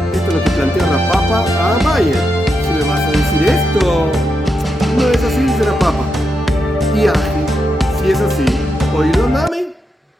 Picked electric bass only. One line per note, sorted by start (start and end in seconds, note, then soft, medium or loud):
0.13 0.41 F2 medium
0.47 0.74 F2 medium
0.80 1.07 F2 medium
1.13 1.41 F2 medium
1.47 1.74 F2 medium
1.80 2.08 F2 medium
2.13 2.41 F2 medium
2.47 2.75 D2 medium
2.80 3.08 D2 medium
3.14 3.41 D2 medium
3.47 3.74 D2 loud
3.81 4.08 D2 medium
4.13 4.41 D2 medium
4.47 4.75 D2 loud
4.80 5.08 D2 medium
5.14 5.41 D2 loud
5.46 5.74 D2 medium
5.81 6.08 D2 medium
6.14 6.41 D2 medium
6.48 6.75 D2 loud
6.80 7.08 D2 medium
7.15 7.42 D2 medium
7.47 7.75 D2 loud
7.81 8.08 D2 loud
8.14 8.41 D2 medium
8.47 8.75 D2 medium
8.80 9.08 D2 medium
9.14 9.41 D2 medium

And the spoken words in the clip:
Esto es lo que plantea Rapapa a Abaye. Si me vas a decir esto, no es así, dice Rapapa. Y Aji, si es así, lo nami,